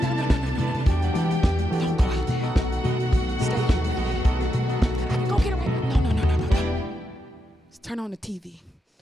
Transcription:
Already playing: tine electric piano C3 B3 E4 D5, string section C3 G3 B3 D4 E4, violin section A4 A5
0.02 fingered electric bass C3, muted clean electric guitar stroke, closed hi-hat, high conga
0.18 clean electric guitar B4 D5, closed hi-hat
0.22 clean electric guitar E4
0.29 fingered electric bass C2, muted clean electric guitar stroke, kick, snare, muted conga
0.46 muted clean electric guitar stroke, closed hi-hat
0.58 fingered electric bass C3, clean electric guitar E4, closed hi-hat, muted conga, high conga, low conga
0.62 clean electric guitar B4 D5
0.74 fingered electric bass C3, muted clean electric guitar stroke, closed hi-hat
0.86 fingered electric bass E2, tine electric piano E3 D4 F#4 G4, string section E3 G4, violin section G4 G5, muted clean electric guitar stroke, kick, closed hi-hat, low conga
1.02 clean electric guitar G4 D5 F#5, closed hi-hat
1.13 tine electric piano E3 D4 E4 G4, fingered electric bass E3, closed hi-hat, muted conga, high conga
1.17 clean electric guitar G4 D5 F#5
1.31 muted clean electric guitar stroke, closed hi-hat, high conga
1.43 fingered electric bass E2, muted clean electric guitar stroke, kick, snare, muted conga
1.59 muted clean electric guitar stroke, closed hi-hat, high conga
1.70 tine electric piano E3 D4 F#4 A4, fingered electric bass E3, clean electric guitar G4 D5 F#5, open hi-hat, muted conga
1.87 muted clean electric guitar stroke, closed hi-hat, low conga
1.98 fingered electric bass B1, tine electric piano B2 B3 D#4 A4, string section D#3 F#3 A3 B3 F#4, violin section F#4 F#5, clean electric guitar F#4 A4 D#5, kick, closed hi-hat
2.15 muted clean electric guitar stroke, snare, closed hi-hat
2.27 fingered electric bass B2, muted clean electric guitar stroke, closed hi-hat, muted conga, high conga
2.42 tine electric piano B2 B3 D#4 A4, clean electric guitar F#4 A4 D#5, closed hi-hat
2.56 fingered electric bass B1, muted clean electric guitar stroke, kick, snare, muted conga
2.72 muted clean electric guitar stroke, closed hi-hat
2.84 fingered electric bass B2, clean electric guitar F#4 A4 D#5, closed hi-hat, muted conga, high conga, low conga
3.00 muted clean electric guitar stroke, closed hi-hat
3.12 fingered electric bass B1, muted clean electric guitar stroke, kick, closed hi-hat, low conga
3.29 muted clean electric guitar stroke, closed hi-hat
3.39 tine electric piano B2 B3 D#4 G#4, fingered electric bass B2, clean electric guitar F#4 A4 D#5, closed hi-hat, muted conga, high conga
3.47 tine electric piano A4
3.56 fingered electric bass B2, clean electric guitar F#4 A4 D#5, closed hi-hat
3.69 fingered electric bass D#2, kick, snare
3.84 muted clean electric guitar stroke, closed hi-hat, high conga
3.96 fingered electric bass A#1, clean electric guitar F#4 A4 D#5, open hi-hat, muted conga
4.12 muted clean electric guitar stroke, closed hi-hat, low conga
4.24 fingered electric bass B1, tine electric piano B2 B3 D#4 A4, clean electric guitar F#4 A4 D#5, kick, closed hi-hat, muted conga
4.40 muted clean electric guitar stroke, snare, closed hi-hat
4.53 fingered electric bass B2, muted clean electric guitar stroke, closed hi-hat, muted conga, high conga
4.68 tine electric piano B2 B3 D#4 A4, clean electric guitar F#4 A4 D#5, closed hi-hat
4.82 fingered electric bass B1, muted clean electric guitar stroke, kick, snare, muted conga
4.98 muted clean electric guitar stroke, closed hi-hat
5.10 fingered electric bass B2, clean electric guitar F#4 A4 D#5, closed hi-hat, high conga, low conga
5.25 muted clean electric guitar stroke, closed hi-hat
5.38 fingered electric bass B1, muted clean electric guitar stroke, kick, snare, muted conga, low conga
5.55 muted clean electric guitar stroke
5.65 tine electric piano B2 B3 D#4 A4, fingered electric bass B2, clean electric guitar F#4 A4 D#5, high tom, muted conga, high conga
5.82 fingered electric bass B2, clean electric guitar F#4 A4 D#5
5.95 fingered electric bass D#2, muted clean electric guitar stroke, kick, mid tom, muted conga
6.11 muted clean electric guitar stroke, mid tom, high conga
6.22 fingered electric bass D#2, clean electric guitar F#4 A4 D#5, floor tom
6.39 muted clean electric guitar stroke, floor tom, low conga
6.50 fingered electric bass E1, tine electric piano E3 B3 D4 G4, string section E3 G3 B3 D4 G4, violin section E4 D5 G5, clean electric guitar G4 B4 D5, kick, crash, high conga

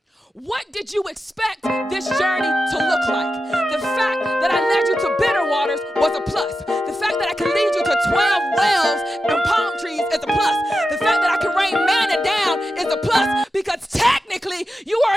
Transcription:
1.63 ukulele C4 G#4 C5 D#5
1.70 pedal steel guitar C5
2.06 ukulele C4 G#4 D#5
2.11 pedal steel guitar D#5
2.37 ukulele C4 G#4 C5 D#5, pedal steel guitar G5
2.77 ukulele C4 G#4 D#5, pedal steel guitar F5
3.07 ukulele C4 G#4 C5 D#5
3.50 ukulele C4 G#4 D#5, pedal steel guitar D#5
3.81 ukulele C4 G#4 C5 D#5, pedal steel guitar C5
4.20 ukulele C4 G#4 D#5
4.26 pedal steel guitar C5
4.52 ukulele F4 G4 A#4 D#5, pedal steel guitar A#4
4.93 ukulele F4 A#4 D#5, pedal steel guitar C#5
5.22 ukulele F4 G4 A#4 D#5
5.27 pedal steel guitar D#5
5.64 ukulele F4 A#4 D#5
5.95 ukulele F4 G4 A#4 D#5
6.36 ukulele F4 A#4 D#5
6.68 ukulele F4 G4 A#4 D#5
7.09 ukulele F4 A#4 D#5
7.40 ukulele F4 A#4 D5 F5
7.46 pedal steel guitar D5
7.80 ukulele F4 A#4 F5
7.86 pedal steel guitar F5
8.10 ukulele F4 A#4 D5 F5
8.16 pedal steel guitar G#5
8.52 ukulele F4 A#4 F5
8.58 pedal steel guitar G5
8.83 ukulele F4 A#4 D5 F5
9.24 ukulele F4 A#4 F5
9.29 pedal steel guitar F5
9.56 ukulele F4 A#4 D5 F5
9.98 ukulele F4 A#4 F5
10.27 ukulele D#4 G#4 A#4 D#5, pedal steel guitar G#5
10.70 ukulele D#4 G#4 D#5, pedal steel guitar D#5
11.00 ukulele D#4 G#4 A#4 D#5, pedal steel guitar F5
11.40 ukulele D#4 G#4 D#5
11.72 ukulele D#4 G4 A#4 D#5, pedal steel guitar G5
12.12 ukulele D#4 A#4 D#5
12.44 ukulele D#4 G4 A#4 D#5
12.84 ukulele D#4 A#4 D#5
13.15 ukulele C4 G#4 C5 D#5, pedal steel guitar G#5

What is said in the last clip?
What did you expect this journey to look like? The fact that I led you to bitter waters was a plus. The fact that I can lead you to 12 wells and palm trees is a plus. The fact that I can rain manna down is a plus because technically you are